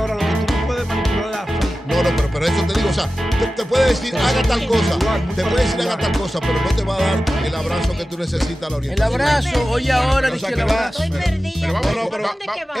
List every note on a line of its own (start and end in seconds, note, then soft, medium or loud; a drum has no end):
0.00 0.13 A1 loud
0.06 muted clean electric guitar stroke soft
0.06 closed hi-hat soft
0.19 0.42 E2 medium
0.19 0.40 A3 medium
0.19 0.34 E4 medium
0.19 0.33 G#4 medium
0.19 closed hi-hat medium
0.34 muted clean electric guitar stroke soft
0.34 closed hi-hat medium
0.48 0.70 C#2 loud
0.48 0.62 A3 medium
0.48 0.62 E4 medium
0.48 0.61 G#4 medium
0.48 kick loud
0.48 snare loud
0.48 clap medium
0.62 muted clean electric guitar stroke soft
0.76 0.99 F1 medium
0.76 muted clean electric guitar stroke soft
0.76 open hi-hat medium
0.89 1.02 A3 soft
0.89 1.01 E4 medium
0.89 1.01 G#4 medium
0.89 closed hi-hat medium
1.04 1.16 F#1 loud
1.04 1.18 A3 medium
1.04 1.19 E4 medium
1.04 1.18 G#4 medium
1.04 kick loud
1.04 closed hi-hat medium
1.20 muted clean electric guitar stroke soft
1.33 muted clean electric guitar stroke soft
1.33 closed hi-hat medium
1.47 1.59 E1 medium
1.47 1.59 A3 soft
1.47 1.59 E4 medium
1.47 1.58 G#4 medium
1.47 closed hi-hat soft
1.61 muted clean electric guitar stroke soft
1.61 kick loud
1.61 snare loud
1.61 clap medium
1.75 muted clean electric guitar stroke medium
1.89 2.18 B1 medium
1.89 2.03 A3 medium
1.89 2.03 E4 medium
1.89 2.03 G#4 medium
1.89 closed hi-hat medium
2.04 2.16 A3 soft
2.04 2.15 E4 medium
2.04 2.15 G#4 medium
2.04 snare soft
2.04 closed hi-hat soft
2.18 2.40 A1 medium
2.18 muted clean electric guitar stroke soft
2.18 kick loud
2.18 closed hi-hat medium
2.33 muted clean electric guitar stroke soft
2.46 2.69 E2 medium
2.46 2.60 A3 medium
2.46 2.61 E4 medium
2.46 2.61 G#4 medium
2.46 closed hi-hat medium
2.61 muted clean electric guitar stroke soft
2.61 closed hi-hat soft
2.75 2.96 C#2 loud
2.75 2.89 A3 medium
2.75 2.89 E4 medium
2.75 2.88 G#4 medium
2.75 kick loud
2.75 snare loud
2.75 clap medium
2.90 muted clean electric guitar stroke medium
3.04 3.25 F1 medium
3.04 muted clean electric guitar stroke soft
3.04 open hi-hat medium
3.17 3.29 A3 medium
3.17 3.28 E4 medium
3.17 3.28 G#4 medium
3.17 closed hi-hat medium
3.31 3.42 F#1 loud
3.31 3.45 A3 medium
3.31 3.46 E4 medium
3.31 3.45 G#4 medium
3.31 kick loud
3.31 closed hi-hat medium
3.45 muted clean electric guitar stroke medium
3.45 closed hi-hat soft
3.59 muted clean electric guitar stroke soft
3.59 closed hi-hat medium
3.74 3.85 E1 medium
3.74 3.85 A3 medium
3.74 3.85 E4 medium
3.74 3.84 G#4 medium
3.74 closed hi-hat soft
3.88 muted clean electric guitar stroke soft
3.88 kick loud
3.88 snare loud
3.88 clap medium
4.02 muted clean electric guitar stroke soft
4.02 closed hi-hat soft
4.15 4.44 B1 medium
4.15 4.29 A3 medium
4.15 4.29 E4 medium
4.15 4.28 G#4 medium
4.15 closed hi-hat medium
4.29 4.41 A3 medium
4.29 4.41 E4 medium
4.29 4.40 G#4 medium
4.29 closed hi-hat soft
4.44 4.66 A1 loud
4.44 muted clean electric guitar stroke soft
4.44 kick loud
4.44 closed hi-hat medium
4.58 muted clean electric guitar stroke soft
4.58 closed hi-hat soft
4.72 4.94 E2 loud
4.72 4.86 A3 medium
4.72 4.86 E4 medium
4.72 4.85 G#4 medium
4.72 closed hi-hat medium
4.86 muted clean electric guitar stroke soft
4.86 closed hi-hat medium
5.01 5.22 C#2 loud
5.01 5.14 A3 medium
5.01 5.15 E4 medium
5.01 5.14 G#4 medium
5.01 kick loud
5.01 snare loud
5.01 clap medium
5.14 muted clean electric guitar stroke soft
5.14 closed hi-hat soft
5.29 5.51 F1 medium
5.29 muted clean electric guitar stroke soft
5.29 open hi-hat medium
5.42 5.55 A3 medium
5.42 5.54 E4 medium
5.42 5.54 G#4 medium
5.42 closed hi-hat soft
5.57 5.68 F#1 loud
5.57 5.71 A3 medium
5.57 5.72 E4 medium
5.57 5.71 G#4 medium
5.57 kick loud
5.57 closed hi-hat medium
5.70 muted clean electric guitar stroke medium
5.70 closed hi-hat soft
5.85 muted clean electric guitar stroke soft
5.85 closed hi-hat medium
5.99 6.11 E1 medium
5.99 6.11 A3 medium
5.99 6.10 E4 medium
5.99 6.10 G#4 medium
5.99 closed hi-hat soft
6.14 muted clean electric guitar stroke soft
6.14 kick loud
6.14 snare loud
6.14 clap medium
6.27 muted clean electric guitar stroke soft
6.27 closed hi-hat soft
6.42 6.64 B1 medium
6.42 6.55 A3 medium
6.42 6.56 E4 medium
6.42 6.55 G#4 loud
6.42 closed hi-hat medium
6.56 6.68 A3 medium
6.56 6.67 E4 medium
6.56 6.67 G#4 medium
6.56 closed hi-hat soft
6.70 6.92 A1 loud
6.70 muted clean electric guitar stroke soft
6.70 kick loud
6.70 closed hi-hat medium
6.85 muted clean electric guitar stroke soft
6.98 7.21 E2 medium
6.98 7.19 A3 medium
6.98 7.13 E4 medium
6.98 7.11 G#4 medium
6.98 closed hi-hat medium
7.12 muted clean electric guitar stroke soft
7.12 closed hi-hat soft
7.27 7.49 C#2 medium
7.27 7.41 A3 medium
7.27 7.41 E4 medium
7.27 7.41 G#4 medium
7.27 kick loud
7.27 snare loud
7.27 clap medium
7.43 muted clean electric guitar stroke soft
7.56 7.77 F1 medium
7.56 muted clean electric guitar stroke soft
7.56 open hi-hat medium
7.69 7.81 E4 medium
7.69 7.81 G#4 medium
7.69 closed hi-hat medium
7.73 7.82 A3 soft
7.84 7.95 F#1 loud
7.84 kick loud
7.84 closed hi-hat medium
7.97 closed hi-hat soft
8.11 closed hi-hat soft
8.27 8.38 E1 medium
8.27 closed hi-hat soft
8.40 kick medium
8.40 snare loud
8.40 clap medium
8.55 closed hi-hat soft
8.69 8.91 B1 medium
8.69 closed hi-hat medium
8.83 closed hi-hat soft
8.97 9.19 A1 medium
8.97 kick loud
8.97 closed hi-hat medium
9.12 closed hi-hat soft
9.26 9.48 C#2 medium
9.26 closed hi-hat medium
9.41 closed hi-hat soft
9.55 9.76 B1 medium
9.55 kick loud
9.55 snare medium
9.55 clap medium
9.68 closed hi-hat soft
9.84 10.16 C#2 medium
9.84 open hi-hat medium
9.96 closed hi-hat soft
10.12 kick loud
10.12 closed hi-hat medium
10.25 closed hi-hat soft
10.40 closed hi-hat medium
10.55 10.66 C#2 medium
10.55 closed hi-hat soft
10.68 kick medium
10.68 snare loud
10.68 clap medium
10.83 closed hi-hat soft
10.98 11.19 E2 medium
10.98 closed hi-hat medium
11.12 snare soft
11.12 closed hi-hat soft
11.26 11.47 F#2 medium
11.26 kick loud
11.26 closed hi-hat medium
11.55 11.76 E2 medium
11.55 closed hi-hat medium
11.70 closed hi-hat soft
11.83 11.94 B2 medium
11.83 kick loud
11.83 snare medium
11.83 clap medium